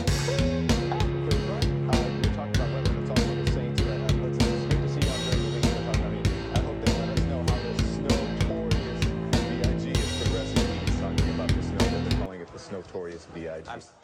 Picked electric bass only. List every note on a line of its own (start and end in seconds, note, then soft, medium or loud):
0.08 0.36 C#2 medium
0.38 0.67 E2 medium
0.69 0.98 C#2 medium
1.00 1.29 C#2 loud
1.31 1.60 C#2 loud
1.62 1.91 C#2 medium
1.93 2.22 C#2 medium
2.23 2.52 G#2 medium
2.55 2.83 C#2 medium
2.86 3.14 C#2 medium
3.16 3.74 C#2 medium
3.78 4.07 C#2 medium
4.09 4.38 C#2 loud
4.40 4.69 C#2 loud
4.71 4.99 C#2 medium
5.02 5.30 A1 loud
5.32 5.61 C#2 loud
5.63 5.92 A1 medium
5.94 6.23 A1 medium
6.25 6.53 A1 loud
6.56 6.84 A1 medium
6.87 7.15 A1 loud
7.17 7.46 E2 medium
7.48 7.77 A1 loud
7.79 8.08 A1 loud
8.09 8.67 A1 medium
8.71 9.00 A1 loud
9.02 9.31 A1 medium
9.33 9.62 A1 loud
9.64 9.93 A1 medium
9.94 10.23 E1 medium
10.25 10.54 G#1 medium
10.56 10.85 E1 medium
10.87 11.16 E1 medium
11.18 11.47 E1 loud
11.49 11.78 E1 loud
11.80 12.09 E1 medium
12.11 12.26 B1 medium